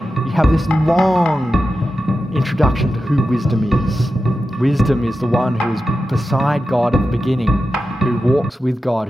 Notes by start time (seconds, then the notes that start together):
0.16 taiko mid, high woodblock
0.33 taiko high
0.44 taiko, taiko low-mid, taiko high, high woodblock
0.71 taiko rim
0.88 taiko high, high woodblock
0.99 taiko rim, taiko high, high woodblock
1.16 high woodblock
1.26 taiko rim
1.43 taiko high
1.54 taiko, taiko low-mid, taiko high, high woodblock
1.82 taiko low-mid
1.98 taiko high, high woodblock
2.08 taiko low-mid, taiko high, high woodblock
2.36 taiko low-mid, high woodblock
2.53 taiko high
2.63 taiko, taiko low-mid, taiko mid, taiko high, high woodblock
2.80 taiko low-mid, taiko mid
3.07 high woodblock
3.18 taiko low-mid, taiko mid, taiko high, high woodblock
3.34 high woodblock
3.45 taiko low-mid, taiko mid
3.61 taiko high
3.72 taiko, taiko low-mid, taiko mid, taiko high, high woodblock
3.88 taiko low-mid, taiko mid
3.99 taiko low-mid, taiko mid
4.15 taiko low-mid, taiko mid, taiko high
4.25 taiko low-mid, taiko mid, taiko high, high woodblock
4.42 taiko high
4.53 high woodblock
4.68 taiko high
4.79 taiko, taiko low-mid, taiko mid, taiko high, high woodblock
5.07 high woodblock
5.22 taiko high, high woodblock
5.33 taiko low-mid, taiko mid, taiko high, high woodblock
5.60 taiko rim, high woodblock
5.77 taiko high
5.87 taiko low-mid, taiko mid, taiko high, high woodblock
6.14 taiko low-mid, taiko mid, high woodblock
6.30 taiko low-mid, taiko mid, taiko high, high woodblock
6.40 taiko high, high woodblock
6.57 taiko high
6.66 high woodblock
6.83 taiko high, high woodblock
6.93 taiko, taiko low-mid, taiko mid, taiko high, high woodblock
7.21 high woodblock
7.37 taiko high
7.47 taiko, taiko low-mid, taiko mid, taiko high, high woodblock
7.74 taiko rim, high woodblock
7.90 taiko high, high woodblock
8.01 taiko low-mid, taiko mid, taiko high, high woodblock
8.28 taiko low-mid, taiko mid, high woodblock
8.43 taiko low-mid, taiko mid, taiko high, high woodblock